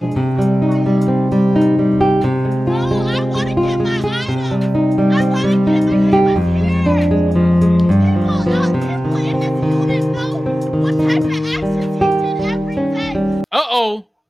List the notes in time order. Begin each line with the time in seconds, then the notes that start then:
Already playing: B2 G#3 D4 G#4
0.16 C3
0.39 G3
0.62 D#4
0.86 G3
1.08 C4
1.32 G3
1.56 D#4
1.79 G3
2.01 G4
2.24 C3
2.45 G#3
2.67 F4
2.91 G#3
3.14 C4
3.35 G#3
3.57 F4
3.80 G#3
4.04 G#4
4.28 C3
4.51 G3
4.75 D#4
4.98 G3
5.20 C4
5.44 G3
5.67 D#4
5.92 G3
6.13 G4
6.36 F2
6.60 G#3
6.86 D4
7.11 G#3
7.35 F3
7.62 G#3
7.89 G2
8.16 F3
8.46 F3 B3
8.74 C3
9.05 D#3
9.34 C4
9.62 D#3
9.89 C4
10.17 D#3
10.46 C4
10.73 D#3
10.99 D#4
11.24 D#3
11.62 G3
12.01 G4
12.39 G3
12.77 C#4
13.15 G3